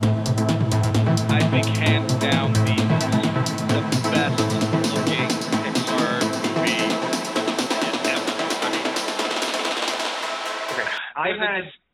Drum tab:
HH |x---o-x-x---o-x-x---o-x-x---o-x-|x---o-x-x---o-x-x---o-o-x---o-x-|x---o-x-x---o-x-x---o-x-x---o-x-|x---o-x-x---o-x-x---o-o-x---o-x-|
TB |--------------------------------|--------------------------------|x---x-x-x---x-x-x---x-x-x---x-x-|x---x-x-x---x-x-x---x-x-x---x-x-|
SD |o-------o-------o-------o-------|o-------o-------o-------o-------|o---o---o---o---o---o---o---o---|o---o---o---o---o---o---o---o---|
T2 |----------o-------o---o---------|----------o-------o---o---------|----------o-------o---o---------|----------o-------o---o---------|

HH |x---o-x-x---o-x-x---o-x-x---o-x-|x---o-x-x---o-x-----------------|
TB |x---x-x-x---x-x-x---x-x-x---x-x-|x---x-x-x---x-x-----------------|
SD |o-o-o-o-o-o-o-o-o-o-o-o-o-o-o-o-|oooooooooooooooo----------------|
T2 |----------o-------o---o---------|--o-------o---------------------|